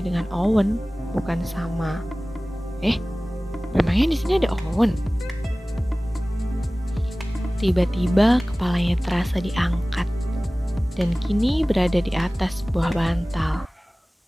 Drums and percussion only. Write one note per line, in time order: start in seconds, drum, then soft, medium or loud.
0.21 cross-stick medium
0.44 cross-stick soft
2.11 cross-stick medium
2.35 cross-stick medium
3.54 cross-stick medium
3.64 cross-stick medium
3.87 kick loud
4.02 cross-stick medium
4.25 cross-stick medium
4.25 shaker medium
4.49 shaker soft
4.58 finger snap loud
4.72 kick medium
4.72 shaker medium
4.97 shaker soft
5.06 kick loud
5.20 shaker medium
5.30 finger snap loud
5.44 kick loud
5.44 shaker soft
5.68 shaker medium
5.78 kick loud
5.92 cross-stick medium
6.15 cross-stick medium
6.15 shaker medium
6.39 shaker soft
6.63 kick medium
6.63 shaker medium
6.88 shaker soft
6.97 kick loud
7.11 shaker medium
7.21 finger snap loud
7.35 cross-stick medium
7.35 shaker soft
7.45 cross-stick medium
7.58 shaker medium
7.68 kick loud
7.82 cross-stick medium
8.07 cross-stick medium
8.07 shaker medium
8.30 shaker soft
8.40 finger snap loud
8.54 kick medium
8.54 shaker medium
8.78 shaker soft
8.87 kick loud
9.02 shaker medium
9.11 finger snap loud
9.25 kick loud
9.25 shaker soft
9.49 shaker medium
9.58 kick loud
9.73 cross-stick medium
9.97 cross-stick soft
9.97 shaker medium
10.21 shaker soft
10.44 kick medium
10.44 shaker medium
10.68 shaker soft
10.77 kick loud
10.91 shaker medium
11.01 finger snap loud
11.15 cross-stick medium
11.15 shaker soft
11.25 cross-stick medium
11.40 shaker medium
11.49 kick loud
11.63 cross-stick medium
11.87 cross-stick medium
11.87 shaker medium
12.11 shaker soft
12.20 finger snap loud
12.35 kick medium
12.35 shaker medium
12.59 shaker soft
12.68 kick loud
12.82 shaker medium
12.92 finger snap loud
13.06 kick loud
13.06 shaker soft
13.30 shaker medium
13.40 kick loud
13.54 cross-stick medium